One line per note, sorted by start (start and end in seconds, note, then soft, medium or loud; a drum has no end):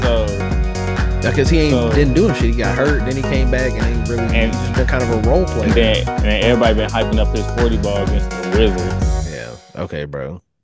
0.00 0.13 G#1 loud
0.00 0.26 G#3 medium
0.00 0.26 F#4 medium
0.00 0.26 G#4 medium
0.00 0.26 B4 medium
0.00 0.26 D#5 medium
0.00 9.03 D#5 medium
0.00 0.26 F#5 medium
0.00 9.03 D#6 medium
0.00 kick loud
0.00 clap loud
0.00 tambourine medium
0.04 snare loud
0.04 tambourine medium
0.16 0.29 D#2 medium
0.16 snare medium
0.16 closed hi-hat soft
0.16 tambourine soft
0.28 0.53 F#1 medium
0.28 open hi-hat loud
0.28 tambourine medium
0.40 0.49 F#3 medium
0.40 0.49 F#4 medium
0.40 0.49 A#4 medium
0.40 0.49 C#5 medium
0.40 0.49 F5 medium
0.40 0.49 F#5 medium
0.40 closed hi-hat medium
0.40 tambourine soft
0.51 0.61 C#2 medium
0.51 0.73 F#3 medium
0.51 0.73 F#4 medium
0.51 0.73 A#4 medium
0.51 0.73 C#5 medium
0.51 0.73 F5 medium
0.51 kick loud
0.51 clap soft
0.51 tambourine medium
0.64 snare soft
0.64 closed hi-hat soft
0.64 tambourine soft
0.75 0.94 F#1 medium
0.75 0.85 F#3 medium
0.75 0.85 F#4 medium
0.75 0.85 A#4 medium
0.75 0.85 C#5 medium
0.75 0.85 F5 medium
0.75 0.85 F#5 loud
0.75 open hi-hat loud
0.75 tambourine medium
0.75 tambourine loud
0.87 0.96 F#3 loud
0.87 0.96 F#4 medium
0.87 0.96 A#4 medium
0.87 0.96 C#5 medium
0.87 0.96 F5 medium
0.87 0.96 F#5 loud
0.87 snare medium
0.87 closed hi-hat medium
0.87 tambourine soft
0.98 1.42 F#1 loud
0.98 kick loud
0.98 snare loud
0.98 clap loud
0.98 tambourine medium
1.10 closed hi-hat soft
1.10 tambourine soft
1.22 open hi-hat loud
1.22 tambourine medium
1.22 tambourine loud
1.34 cross-stick medium
1.34 closed hi-hat medium
1.34 closed hi-hat soft
1.34 tambourine soft
1.45 2.02 D#2 loud
1.45 2.15 D#3 loud
1.45 2.15 F#4 medium
1.45 2.15 A#4 medium
1.45 2.15 C#5 medium
1.45 2.15 D#5 medium
1.45 2.15 F#5 loud
1.45 kick loud
1.45 ride medium
1.45 tambourine soft
1.45 tambourine medium
1.58 closed hi-hat soft
1.58 tambourine soft
1.69 open hi-hat loud
1.69 tambourine medium
1.69 tambourine loud
1.82 closed hi-hat medium
1.82 tambourine soft
1.93 kick loud
1.93 snare loud
1.93 clap loud
1.93 ride medium
1.93 tambourine medium
2.05 2.17 A#1 medium
2.05 snare medium
2.05 closed hi-hat medium
2.05 tambourine soft
2.17 2.27 B1 medium
2.17 snare medium
2.17 open hi-hat loud
2.17 tambourine medium
2.17 tambourine loud
2.29 2.44 B3 medium
2.29 2.44 F#4 medium
2.29 2.44 A#4 medium
2.29 2.44 B4 medium
2.29 2.44 D#5 medium
2.29 2.44 F#5 loud
2.29 closed hi-hat medium
2.29 tambourine soft
2.40 kick loud
2.40 clap soft
2.40 ride medium
2.40 tambourine medium
2.53 closed hi-hat soft
2.53 closed hi-hat medium
2.53 tambourine soft
2.64 2.74 B1 medium
2.64 2.74 B3 loud
2.64 2.74 F#4 medium
2.64 2.74 A#4 medium
2.64 2.74 B4 medium
2.64 2.74 D#5 medium
2.64 2.74 G#5 loud
2.64 open hi-hat loud
2.64 tambourine medium
2.64 tambourine loud
2.76 2.91 B3 medium
2.76 2.91 F#4 medium
2.76 2.91 A#4 medium
2.76 2.91 B4 medium
2.76 2.91 D#5 medium
2.76 2.91 F#5 loud
2.76 closed hi-hat medium
2.76 tambourine soft
2.87 kick loud
2.87 snare loud
2.87 clap loud
2.87 ride medium
2.87 tambourine medium
2.99 3.31 G#1 medium
2.99 3.10 G#3 medium
2.99 3.10 F#4 medium
2.99 3.10 A#4 medium
2.99 3.10 B4 medium
2.99 3.10 D#5 medium
2.99 3.10 F#5 medium
2.99 closed hi-hat soft
2.99 tambourine soft
3.11 open hi-hat loud
3.11 tambourine loud
3.11 tambourine medium
3.23 3.33 G#3 medium
3.23 3.33 F#4 medium
3.23 3.33 G#4 medium
3.23 3.33 B4 medium
3.23 3.33 D#5 medium
3.23 3.33 A#5 loud
3.23 cross-stick medium
3.23 closed hi-hat medium
3.23 tambourine soft
3.34 3.91 G#1 loud
3.34 4.04 G#3 medium
3.34 4.04 F#4 medium
3.34 4.04 B4 medium
3.34 4.04 F#5 medium
3.34 kick loud
3.34 open hi-hat medium
3.34 ride medium
3.34 tambourine medium
3.47 closed hi-hat soft
3.47 tambourine soft
3.58 open hi-hat loud
3.58 tambourine medium
3.71 closed hi-hat medium
3.71 tambourine soft
3.81 kick loud
3.81 snare loud
3.81 clap loud
3.81 ride medium
3.81 tambourine medium
3.94 4.07 D#2 medium
3.94 snare medium
3.94 closed hi-hat medium
3.94 tambourine soft
4.06 4.31 F#1 medium
4.06 open hi-hat loud
4.06 tambourine medium
4.18 4.26 F#3 medium
4.18 4.26 F#4 medium
4.18 4.26 A#4 medium
4.18 4.26 C#5 medium
4.18 4.26 F5 medium
4.18 4.26 F#5 loud
4.18 closed hi-hat medium
4.18 tambourine soft
4.29 4.39 C#2 loud
4.29 4.86 F#3 medium
4.29 4.86 F#4 medium
4.29 4.86 A#4 medium
4.29 4.86 C#5 medium
4.29 4.86 F5 medium
4.29 4.86 F#5 loud
4.29 kick loud
4.29 clap soft
4.29 ride medium
4.29 tambourine medium
4.41 snare soft
4.41 closed hi-hat medium
4.41 tambourine soft
4.53 4.72 F#1 medium
4.53 open hi-hat loud
4.53 tambourine medium
4.65 snare medium
4.65 closed hi-hat medium
4.65 tambourine soft
4.76 5.20 F#1 loud
4.76 kick loud
4.76 snare loud
4.76 clap loud
4.76 ride medium
4.76 tambourine soft
4.76 tambourine medium
4.89 4.97 F#3 medium
4.89 4.97 F#4 medium
4.89 4.97 A#4 medium
4.89 4.97 C#5 medium
4.89 4.97 F5 medium
4.89 4.97 F#5 medium
4.89 closed hi-hat soft
4.89 tambourine soft
5.00 5.21 D#3 medium
5.00 5.21 F#4 medium
5.00 5.21 A#4 medium
5.00 5.21 C#5 medium
5.00 5.21 F5 medium
5.00 5.21 F#5 medium
5.00 open hi-hat loud
5.00 tambourine medium
5.12 cross-stick medium
5.12 closed hi-hat medium
5.12 closed hi-hat soft
5.12 tambourine soft
5.24 5.80 D#2 medium
5.24 5.93 D#3 loud
5.24 5.93 F#4 medium
5.24 5.93 A#4 medium
5.24 5.93 C#5 medium
5.24 5.93 D#5 medium
5.24 5.93 F#5 loud
5.24 kick loud
5.24 ride medium
5.24 tambourine loud
5.24 tambourine soft
5.36 closed hi-hat soft
5.36 tambourine soft
5.47 open hi-hat loud
5.47 tambourine medium
5.59 closed hi-hat medium
5.59 tambourine soft
5.70 kick loud
5.70 snare loud
5.70 clap loud
5.70 ride medium
5.70 tambourine medium
5.83 5.94 A#1 medium
5.83 snare medium
5.83 closed hi-hat medium
5.83 tambourine soft
5.94 6.05 B1 medium
5.94 snare medium
5.94 open hi-hat loud
5.94 tambourine loud
5.94 tambourine medium
6.07 6.21 B3 medium
6.07 6.21 F#4 medium
6.07 6.21 A#4 medium
6.07 6.21 B4 medium
6.07 6.21 D#5 medium
6.07 6.21 F#5 loud
6.07 closed hi-hat medium
6.07 tambourine soft
6.18 kick loud
6.18 clap soft
6.18 ride medium
6.18 tambourine medium
6.31 closed hi-hat soft
6.31 closed hi-hat medium
6.31 tambourine soft
6.42 6.52 B1 medium
6.42 6.52 B3 loud
6.42 6.52 F#4 medium
6.42 6.52 A#4 medium
6.42 6.52 B4 medium
6.42 6.52 D#5 loud
6.42 6.52 G#5 loud
6.42 open hi-hat loud
6.42 tambourine medium
6.42 tambourine loud
6.54 6.69 B3 medium
6.54 6.69 F#4 medium
6.54 6.69 A#4 medium
6.54 6.69 B4 medium
6.54 6.69 D#5 medium
6.54 6.69 F#5 medium
6.54 closed hi-hat medium
6.54 tambourine soft
6.65 kick loud
6.65 snare loud
6.65 clap loud
6.65 ride medium
6.65 tambourine medium
6.78 7.09 G#1 medium
6.78 6.88 G#3 medium
6.78 6.88 F#4 medium
6.78 6.88 A#4 medium
6.78 6.88 B4 medium
6.78 6.88 D#5 medium
6.78 6.88 F#5 medium
6.78 closed hi-hat soft
6.78 tambourine soft
6.88 open hi-hat loud
6.88 tambourine loud
6.88 tambourine medium
7.01 7.11 G#3 medium
7.01 7.11 F#4 medium
7.01 7.11 G#4 medium
7.01 7.11 B4 medium
7.01 7.11 D#5 medium
7.01 7.11 A#5 loud
7.01 cross-stick medium
7.01 closed hi-hat medium
7.01 tambourine soft
7.13 7.69 G#1 loud
7.13 7.82 F#4 medium
7.13 7.82 G#4 medium
7.13 7.82 B4 medium
7.13 7.82 D#5 medium
7.13 7.82 F#5 medium
7.13 kick loud
7.13 open hi-hat medium
7.13 ride medium
7.13 tambourine soft
7.25 closed hi-hat soft
7.25 tambourine soft
7.36 open hi-hat loud
7.36 tambourine medium
7.49 cross-stick medium
7.49 closed hi-hat medium
7.49 tambourine soft
7.59 kick loud
7.59 snare loud
7.59 clap loud
7.59 ride medium
7.59 tambourine medium
7.72 7.85 D#2 medium
7.72 snare medium
7.72 closed hi-hat medium
7.72 tambourine soft
7.83 8.09 F#1 medium
7.83 open hi-hat loud
7.83 tambourine medium
7.96 8.04 F#3 medium
7.96 8.04 F#4 medium
7.96 8.04 A#4 medium
7.96 8.04 C#5 medium
7.96 8.04 F5 medium
7.96 8.04 F#5 medium
7.96 closed hi-hat medium
7.96 tambourine soft
8.07 8.17 C#2 loud
8.07 8.29 F#3 loud
8.07 8.29 F#4 medium
8.07 8.29 A#4 medium
8.07 8.29 C#5 medium
8.07 8.29 F5 medium
8.07 8.29 F#5 loud
8.07 kick loud
8.07 snare loud
8.07 clap soft
8.07 ride medium
8.07 tambourine medium
8.19 closed hi-hat medium
8.19 tambourine soft
8.31 8.41 F#3 medium
8.31 8.41 F#4 medium
8.31 8.41 A#4 medium
8.31 8.41 C#5 medium
8.31 8.41 F5 medium
8.31 8.41 F#5 loud
8.31 open hi-hat loud
8.31 tambourine medium
8.43 8.52 F#3 loud
8.43 8.52 F#4 medium
8.43 8.52 A#4 medium
8.43 8.52 C#5 medium
8.43 8.52 F5 medium
8.43 8.52 F#5 loud
8.43 snare loud
8.43 closed hi-hat medium
8.43 tambourine soft
8.43 tambourine medium
8.54 8.65 C#2 medium
8.54 8.99 F#3 medium
8.54 8.99 F#4 medium
8.54 8.99 C#5 medium
8.54 kick loud
8.54 clap loud
8.54 ride medium
8.54 tambourine soft
8.66 closed hi-hat soft
8.66 tambourine soft
8.66 tambourine medium
8.78 8.88 F#1 medium
8.78 open hi-hat loud
8.78 tambourine medium
8.90 9.00 F#1 medium
8.90 cross-stick medium
8.90 closed hi-hat medium
8.90 closed hi-hat soft
8.90 tambourine soft
9.02 9.24 D#2 loud
9.02 9.19 F#4 medium
9.02 9.19 A#4 medium
9.02 9.19 C#5 medium
9.02 9.19 D#5 medium
9.02 9.19 F#5 medium
9.02 kick loud
9.02 crash medium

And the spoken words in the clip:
So because he ain't so, didn't doing shit. He got hurt, then he came back and ain't really. And, he just been kind of a role player. And then, and then everybody been hyping up his forty ball against the Wizards. Yeah. Okay, bro.